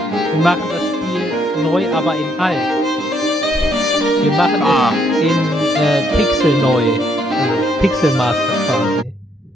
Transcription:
Already playing: steel-string acoustic guitar A#3, fiddle F4
0.00 steel-string acoustic guitar G3 D4 G4
0.11 steel-string acoustic guitar G#3 C4 D#4 G#4, fiddle G4
0.25 fiddle A#4
0.35 steel-string acoustic guitar C4 D#4 G#4
0.40 fiddle C5
0.57 steel-string acoustic guitar G#3 C4 D#4 G#4, fiddle C5
0.70 fiddle D5
0.78 steel-string acoustic guitar C4 D#4 G#4
0.93 fiddle C5
1.00 steel-string acoustic guitar G#3 C4 D#4 G#4, fiddle C5
1.15 steel-string acoustic guitar G#3 C4, fiddle G#4
1.20 steel-string acoustic guitar D#4 G#4
1.31 steel-string acoustic guitar A#3 D4 F4 A#4, fiddle A#4
1.55 steel-string acoustic guitar D4 F4 A#4, fiddle C5
1.62 fiddle A#4
1.79 steel-string acoustic guitar A#3 D4 F4 A#4, fiddle A#4
1.92 steel-string acoustic guitar C4 D#4 G4 C5, fiddle C5
2.00 steel-string acoustic guitar D#4 G4 C5
2.22 steel-string acoustic guitar C4 D#4 G4 C5
2.39 steel-string acoustic guitar C4 D#4 G4 C5, fiddle F4
2.52 steel-string acoustic guitar C4 D#4 G4 C5, fiddle G4
2.69 fiddle A#4
2.75 steel-string acoustic guitar D#4 G4 C5
2.83 fiddle C5
2.98 steel-string acoustic guitar C4 D#4 G4 C5, fiddle C5
3.12 fiddle D5
3.19 steel-string acoustic guitar D#4 G4 C5
3.41 steel-string acoustic guitar C4 D#4 G4 C5, fiddle D#5
3.59 steel-string acoustic guitar C4 D#4 G4 C5
3.64 fiddle D#5
3.71 steel-string acoustic guitar G3 A#3 D4 G4, fiddle D5
3.94 steel-string acoustic guitar G3 D4 G4
4.02 fiddle A#4
4.17 steel-string acoustic guitar G3 A#3 D4 G4
4.31 fiddle G4
4.39 steel-string acoustic guitar G3 D4 G4
4.48 fiddle G#4
4.60 steel-string acoustic guitar G3 A#3 D4 G4, fiddle A#4
4.76 steel-string acoustic guitar G3 A#3 D4 G4, fiddle G4
4.90 steel-string acoustic guitar G#3 C4 D#4 G#4, fiddle G#4
5.11 steel-string acoustic guitar G#4, fiddle A#4
5.15 steel-string acoustic guitar C4 D#4
5.26 fiddle C5
5.36 steel-string acoustic guitar G#3 C4 D#4 G#4
5.42 fiddle C5
5.52 fiddle D5
5.59 steel-string acoustic guitar C4 D#4 G#4
5.75 fiddle F5
5.81 steel-string acoustic guitar G#3 C4 D#4 G#4, fiddle D#5
5.97 steel-string acoustic guitar G#3 C4 D#4 G#4
6.11 steel-string acoustic guitar A#3 D4 F4 A#4, fiddle D5
6.35 steel-string acoustic guitar D4 F4 A#4
6.41 fiddle C5
6.58 steel-string acoustic guitar A#3 D4 F4 A#4
6.72 fiddle A#4
6.79 steel-string acoustic guitar D4 F4 A#4
6.87 fiddle C5
7.00 steel-string acoustic guitar A#3 D4 F4, fiddle D5
7.04 steel-string acoustic guitar A#4
7.18 steel-string acoustic guitar A#3 D4 F4 A#4, fiddle F4
7.30 steel-string acoustic guitar C4 D#4 G4 C5, fiddle G4, accordion G4
7.43 fiddle G#4
7.48 fiddle A#4, accordion A#4
7.54 steel-string acoustic guitar D#4 G4 C5
7.60 accordion C5, fiddle C5
7.77 steel-string acoustic guitar C4 D#4 G4 C5, fiddle C5
7.90 accordion D5, fiddle D5
7.98 steel-string acoustic guitar D#4 G4 C5
8.15 accordion F5
8.19 steel-string acoustic guitar C4 D#4 G4 C5, accordion D#5
8.24 fiddle D#5
8.37 steel-string acoustic guitar C4 D#4 G4 C5
8.50 steel-string acoustic guitar G3 A#3 D4 G4, accordion D5
8.55 fiddle D5
8.68 accordion C5
8.73 steel-string acoustic guitar D4 G4, fiddle C5
8.77 steel-string acoustic guitar G3
8.82 accordion A#4, fiddle A#4
8.97 steel-string acoustic guitar G3 A#3 D4, accordion G#4

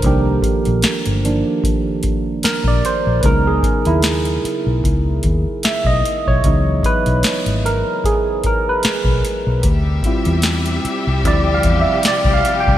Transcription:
Already playing: tine electric piano D#3 F3 A#3 D4 A4 A#4 C5
0.02 fingered electric bass C2, tine electric piano D#3 F3 A#3 D4 G4, kick, closed hi-hat
0.43 kick, closed hi-hat
0.65 fingered electric bass A#1, closed hi-hat
0.82 muted fingered electric bass stroke, snare, closed hi-hat
1.06 fingered electric bass G1, closed hi-hat
1.24 tine electric piano D#3 F3 A#3 D4, closed hi-hat
1.64 kick, closed hi-hat
2.03 kick, closed hi-hat
2.43 tine electric piano A#4, muted fingered electric bass stroke, snare, closed hi-hat
2.64 fingered electric bass A#1, tine electric piano D5, kick
2.85 tine electric piano C5, closed hi-hat
3.07 fingered electric bass A#1
3.21 fingered electric bass C#2, tine electric piano C#3 B4, kick, closed hi-hat
3.25 tine electric piano F#3 B3 D#4 A#4
3.47 tine electric piano G#4
3.63 kick, closed hi-hat
3.85 fingered electric bass D#2, tine electric piano E4, closed hi-hat
4.03 snare, closed hi-hat
4.25 closed hi-hat
4.45 muted fingered electric bass stroke, closed hi-hat
4.67 fingered electric bass B1
4.84 fingered electric bass C#2, kick, closed hi-hat
5.23 fingered electric bass D#2, kick, closed hi-hat
5.63 tine electric piano E5, muted fingered electric bass stroke, snare, closed hi-hat
5.85 fingered electric bass B1, tine electric piano D#5, kick
6.05 closed hi-hat
6.28 fingered electric bass B1, tine electric piano C#5, kick
6.44 fingered electric bass C#2, tine electric piano E3 F#3 B3 D#4, kick, closed hi-hat
6.83 tine electric piano B4, kick, closed hi-hat
7.06 fingered electric bass B1, closed hi-hat
7.23 muted fingered electric bass stroke, snare, closed hi-hat
7.46 fingered electric bass G#1, closed hi-hat
7.66 tine electric piano A#4, closed hi-hat
8.04 tine electric piano G#4, kick, closed hi-hat
8.44 tine electric piano A#4, kick, closed hi-hat
8.69 tine electric piano B4
8.83 muted fingered electric bass stroke, snare, closed hi-hat
9.04 fingered electric bass B1, kick
9.25 closed hi-hat
9.47 fingered electric bass B1
9.63 fingered electric bass D2, string section C3 G3 G4 E5, kick, closed hi-hat
10.03 tine electric piano G3 C4 E4 F4, kick, closed hi-hat
10.25 fingered electric bass E2, closed hi-hat
10.42 snare, closed hi-hat
10.66 closed hi-hat
10.85 muted fingered electric bass stroke, closed hi-hat
11.07 fingered electric bass C2
11.24 fingered electric bass D2, tine electric piano F3 G3 C4 E4 D5, kick, closed hi-hat
11.54 tine electric piano F5
11.63 fingered electric bass E2, kick, closed hi-hat
11.81 tine electric piano E5
12.03 muted fingered electric bass stroke, snare, closed hi-hat
12.08 tine electric piano D5
12.25 fingered electric bass C2, kick
12.34 tine electric piano F5
12.45 closed hi-hat
12.60 tine electric piano G5
12.67 fingered electric bass C2, kick

